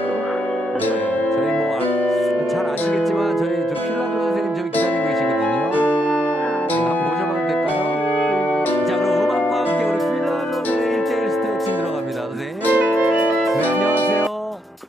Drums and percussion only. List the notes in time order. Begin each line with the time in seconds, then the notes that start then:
0.82 tambourine
2.77 tambourine
4.74 tambourine
6.70 tambourine
8.66 tambourine
10.65 tambourine
12.65 tambourine
13.63 tambourine
13.97 tambourine